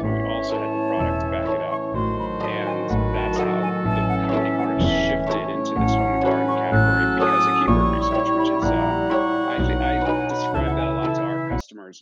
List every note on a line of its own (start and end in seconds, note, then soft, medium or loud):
0.00 0.42 A1 medium
0.00 0.42 A2 medium
0.00 1.93 A2 medium
0.00 1.96 E3 medium
0.00 1.95 C#4 medium
0.00 0.51 E4 soft
0.00 1.92 E4 medium
0.00 1.96 C#5 medium
0.00 0.98 C#5 medium
0.00 0.50 E5 medium
0.28 0.75 A3 soft
0.51 0.88 E4 medium
0.51 1.45 E4 soft
0.51 0.88 A4 medium
0.51 0.88 C#5 medium
0.51 1.69 A5 medium
0.76 1.22 A3 soft
0.99 1.38 E1 medium
0.99 1.38 E2 medium
0.99 1.97 E3 soft
0.99 1.46 E5 medium
1.23 1.69 A3 soft
1.47 1.97 E4 soft
1.47 1.83 E4 medium
1.47 1.83 A4 medium
1.47 1.94 C#5 medium
1.47 1.83 C#5 medium
1.70 2.18 A3 soft
1.70 1.76 C#6 medium
1.94 2.33 A1 medium
1.94 2.89 A2 medium
1.94 2.33 A2 medium
1.94 3.87 D#3 medium
1.94 3.69 F#3 medium
1.94 3.69 D#4 medium
1.94 3.87 F#4 medium
1.94 2.89 C5 medium
1.94 2.18 C6 medium
2.19 2.65 A3 soft
2.19 2.25 B5 medium
2.42 2.78 F#4 medium
2.42 3.37 F#4 soft
2.42 2.78 A4 medium
2.42 2.78 D#5 medium
2.42 2.49 A5 medium
2.66 3.61 A3 soft
2.66 2.72 G#5 medium
2.90 3.28 A1 medium
2.90 3.28 A2 medium
2.90 3.85 A2 medium
2.90 3.37 B4 medium
2.90 2.96 F#5 medium
3.13 3.88 F#3 medium
3.13 3.37 A5 medium
3.38 3.74 F#4 medium
3.38 3.88 F#4 medium
3.38 3.74 A4 medium
3.38 4.98 A4 medium
3.38 3.74 D#5 medium
3.38 3.44 F#5 medium
3.62 4.09 A3 medium
3.62 3.69 G#5 medium
3.85 4.24 A1 medium
3.85 4.24 A2 medium
3.85 5.76 A2 medium
3.85 5.60 E3 medium
3.85 5.73 E3 medium
3.85 5.60 C#4 medium
3.85 7.64 C#4 medium
3.85 4.09 A5 loud
4.09 4.57 A3 medium
4.09 4.15 F#5 medium
4.33 5.28 E4 medium
4.33 4.70 E4 medium
4.33 4.69 A4 medium
4.33 4.69 C#5 medium
4.33 4.57 E5 medium
4.58 5.05 A3 medium
4.58 4.64 F#5 medium
4.81 5.19 E1 medium
4.81 5.19 E2 medium
4.81 5.79 E3 medium
4.81 5.29 E5 medium
5.06 5.53 A3 medium
5.29 5.65 E4 medium
5.29 5.79 E4 medium
5.29 5.65 A4 medium
5.29 6.21 C#5 medium
5.29 5.65 C#5 medium
5.54 6.95 A3 medium
5.77 6.15 A1 medium
5.77 6.15 A2 loud
5.77 6.72 A2 medium
5.77 7.64 F#3 medium
5.77 7.69 C#4 medium
5.77 6.45 F#5 loud
6.01 6.48 C#4 medium
6.24 6.60 F#4 medium
6.24 7.19 F#4 medium
6.24 6.60 A4 medium
6.24 6.71 B4 medium
6.24 6.60 C#5 medium
6.48 7.43 C#4 medium
6.48 6.54 C#6 loud
6.72 7.10 A1 medium
6.72 7.10 A2 medium
6.72 7.70 A2 medium
6.72 7.66 A4 medium
6.72 7.19 F#6 loud
6.97 7.70 A3 medium
7.20 7.55 F#4 medium
7.20 7.70 F#4 medium
7.20 7.56 A4 medium
7.20 7.56 C#5 medium
7.20 7.69 D#6 loud
7.44 9.61 C#4 medium
7.67 8.05 A#1 loud
7.67 8.06 A#2 loud
7.67 9.61 A#2 medium
7.67 9.55 G3 medium
7.67 9.42 G3 medium
7.67 9.61 E4 medium
7.67 9.42 E4 medium
7.67 8.65 C#5 medium
7.67 8.39 C#6 loud
7.92 8.38 E4 medium
8.15 8.51 E4 medium
8.15 8.51 G4 medium
8.15 9.10 G4 medium
8.15 8.52 C#5 medium
8.39 8.86 E4 medium
8.39 8.45 B5 loud
8.56 8.62 B5 medium
8.63 9.01 A#1 medium
8.63 9.01 A#2 medium
8.63 9.61 A#3 medium
8.63 10.56 F#5 loud
8.63 9.12 A#5 loud
8.87 9.34 E4 medium
9.10 9.47 E4 medium
9.10 9.46 G4 medium
9.10 9.61 G4 medium
9.10 9.47 C#5 medium
9.10 9.59 C#6 medium
9.35 9.61 E4 medium
9.59 9.97 B1 medium
9.59 10.57 B2 medium
9.59 9.97 B2 medium
9.59 10.57 F#3 medium
9.59 10.54 F#3 medium
9.59 10.53 D#4 medium
9.59 10.57 D#4 medium
9.82 10.29 D#4 medium
9.82 10.07 F#5 medium
10.05 10.43 D#4 medium
10.05 10.43 F#4 medium
10.05 10.57 F#4 soft
10.05 10.43 B4 medium
10.05 10.31 G#5 medium
10.30 10.57 D#4 soft
10.30 10.53 B5 medium
10.54 10.93 C#2 medium
10.54 11.54 C#3 medium
10.54 10.93 C#3 medium
10.54 11.51 E3 medium
10.54 11.52 E3 medium
10.54 11.61 E4 medium
10.54 11.51 E5 medium
10.54 10.60 A5 medium
10.67 10.73 F#5 medium
10.79 11.27 E4 soft
10.79 10.85 G#5 medium
11.02 11.54 C#4 soft
11.02 11.39 E4 medium
11.02 11.40 E4 medium
11.02 11.40 A4 medium
11.02 11.27 A5 medium
11.28 11.61 E4 soft
11.28 11.53 E5 medium
11.51 11.61 B1 medium
11.51 11.61 B2 medium
11.51 11.61 F#3 medium
11.51 11.61 F#3 soft
11.51 11.61 B4 medium
11.51 11.61 F#5 medium